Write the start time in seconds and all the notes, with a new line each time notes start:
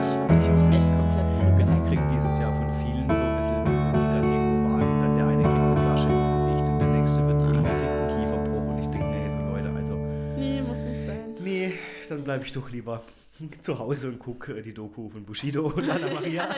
Already playing: C#3 A3 C#4 F#4
0.29 E2 E3 G#3 B3 E4
0.57 D4
0.72 E4
1.40 F#2
1.68 E2
1.96 D2
2.24 G4
3.09 A3 E4
3.65 D2 A3 F#4
3.94 A3 F#4
4.23 F#4
4.81 D3
5.44 D2 A3 F#4
5.76 A3 F#4
6.09 F#4
6.81 D3
7.63 D2 D3
7.68 A3 F#4
8.95 A4
9.01 D5